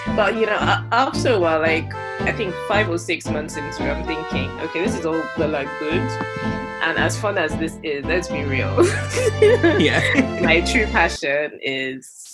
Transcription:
Already playing: violin section B4, bandoneon B4 D5
0.06 double bass E1, nylon-string guitar E3 A3 C4 E4, string section A3 C4 E4
0.34 violin section C5, bandoneon C5 E5
0.59 double bass A1, nylon-string guitar D3 A3 D4 F4, string section A3 D4 F4, violin section D5, bandoneon D5 F5
1.13 double bass A1, nylon-string guitar D3 A3 D4 F4, string section A3 D4 F4
1.40 double bass F1, violin section B4, bandoneon B4 D5
1.65 double bass G1, nylon-string guitar B2 D3 G3 B3 G4, string section B3 D4 G4, violin section G4, bandoneon G4 B4
1.93 violin section G4, bandoneon A4 C5
2.19 double bass D2, nylon-string guitar B2 D3 G3 B3 G4, string section B3 D4 G4
2.48 bandoneon B4 D5, violin section B4
2.72 double bass A1, nylon-string guitar E3 A3 C4 E4, string section C4 E4 A4, violin section C5, bandoneon C5 E5
3.25 double bass E1, nylon-string guitar E3 A3 C4 E4, string section C4 E4 A4
3.52 double bass A1, violin section A4, bandoneon A4 C5
3.78 double bass B1, nylon-string guitar B2 F#3 B3 D#4 F#4, string section B3 D#4 F#4, violin section D#4, bandoneon D#4 G#4
4.04 violin section F#4, bandoneon F#4 A#4
4.30 double bass F#1, nylon-string guitar B2 F#3 B3 D#4 F#4, string section B3 D#4 F#4
4.58 violin section G#4, bandoneon G#4 B4
4.83 double bass E2, nylon-string guitar E3 A3 C4 E4, string section C4 E4 A4, violin section A4
4.88 violin section G4, bandoneon B4 C5
4.92 violin section A4, bandoneon A4
4.97 violin section B4, bandoneon B4 D5
5.11 violin section C5, bandoneon C5 E5
5.36 double bass E2, nylon-string guitar B2 E3 G#3 B3 E4, string section B3 E4 G#4, violin section B4, bandoneon B4 E5
5.51 violin section B4, bandoneon B4 D5
5.63 violin section A4, bandoneon A4 C5
5.90 double bass A1, nylon-string guitar E3 A3 C4 E4, string section C4 E4 A4
6.43 double bass E1, nylon-string guitar E3 A3 C4 E4, string section C4 E4 A4
6.96 double bass A1, nylon-string guitar E3 A3 C4 E4, string section C4 E4 A4
7.13 violin section B4, bandoneon D5
7.21 violin section A4, bandoneon C5
7.31 violin section G4, bandoneon B4
7.39 violin section A4, bandoneon C5
7.50 double bass E1, nylon-string guitar E3 A3 C4 E4, string section C4 E4 A4
8.02 double bass C2, nylon-string guitar C3 E3 G3 C4 E4, string section C4 E4 G4, violin section C5
8.29 double bass G1, nylon-string guitar C3 E3 G3 C4 E4, string section C4 E4 G4
8.83 violin section D5
9.09 double bass G1, string section B3 G4 A4
10.15 double bass F2, nylon-string guitar C3 F3 A3 C4 F4, string section C4 F4 A4, violin section E5
10.42 double bass C2, nylon-string guitar C3 F3 A3 C4 F4, string section C4 F4 A4
10.56 violin section F5
10.96 violin section D5

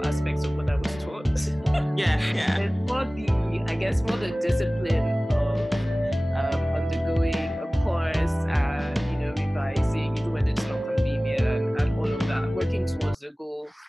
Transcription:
Already playing: clean electric guitar G3 C4, soft synth lead A4
0.03 picked electric bass D2, clean electric guitar D3 D4, tine electric piano F#3 A3 D4 A4, closed hi-hat
0.44 clean electric guitar F#3, closed hi-hat
0.68 kick
0.84 clean electric guitar D4, snare, closed hi-hat
1.25 picked electric bass D2, clean electric guitar A3, kick, closed hi-hat
1.64 picked electric bass D3, tine electric piano F#3 A3 D4 F#4, clean electric guitar D4, kick, closed hi-hat
2.06 picked electric bass A2, clean electric guitar F#3, kick, closed hi-hat
2.32 snare
2.47 picked electric bass F#2, clean electric guitar A3, snare, closed hi-hat
2.87 picked electric bass D2, clean electric guitar D4, closed hi-hat
3.27 picked electric bass A1, clean electric guitar A2 E4, tine electric piano G3 C4 E4 A4, kick, closed hi-hat
3.67 clean electric guitar G3, closed hi-hat
3.92 kick
4.07 clean electric guitar E4, soft synth lead C5, snare, closed hi-hat
4.49 picked electric bass A1, clean electric guitar C4, kick, closed hi-hat
4.89 picked electric bass A2, tine electric piano G3 C4 E4 A4, clean electric guitar E4, soft synth lead E5, kick, closed hi-hat
5.29 picked electric bass A1, clean electric guitar G3, soft synth lead D5, kick, closed hi-hat
5.55 snare
5.71 picked electric bass A1, clean electric guitar C4, soft synth lead D5, snare, closed hi-hat
6.11 picked electric bass F1, clean electric guitar E4, soft synth lead E5, closed hi-hat
6.51 picked electric bass E1, clean electric guitar E3 G4, tine electric piano G3 D4 E4 B4, closed hi-hat
6.93 clean electric guitar B3, closed hi-hat
7.16 kick
7.33 clean electric guitar G4, snare, closed hi-hat
7.73 picked electric bass E1, clean electric guitar D4, kick, closed hi-hat
8.14 picked electric bass E2, tine electric piano G3 D4 E4 B4, clean electric guitar G4, kick, closed hi-hat
8.54 picked electric bass D2, clean electric guitar B3, kick, closed hi-hat
8.79 snare
8.96 picked electric bass B1, clean electric guitar D4, snare, closed hi-hat
9.36 picked electric bass G1, clean electric guitar G4, closed hi-hat
9.76 picked electric bass A1, clean electric guitar A2 E4, tine electric piano G3 C4 E4 A4, kick, closed hi-hat
10.17 clean electric guitar G3, closed hi-hat
10.41 kick
10.57 clean electric guitar E4, soft synth lead C5, snare, closed hi-hat
10.98 picked electric bass A1, clean electric guitar C4, kick, closed hi-hat
11.38 picked electric bass A2, tine electric piano G3 C4 E4 A4, clean electric guitar E4, soft synth lead A4, kick, closed hi-hat
11.79 picked electric bass A1, clean electric guitar G3, kick, closed hi-hat
12.04 soft synth lead A4, snare
12.19 picked electric bass A1, clean electric guitar C4, snare, closed hi-hat
12.60 picked electric bass F1, clean electric guitar E4, soft synth lead B4, closed hi-hat
13.00 picked electric bass G1, clean electric guitar G2 D4, tine electric piano G3 D4 F4 B4, closed hi-hat

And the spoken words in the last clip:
aspects of what I was taught. Yeah, yeah. it's more the, I guess, more the discipline of um, undergoing a course and you know revising even when it's not convenient and, and all of that working towards the goal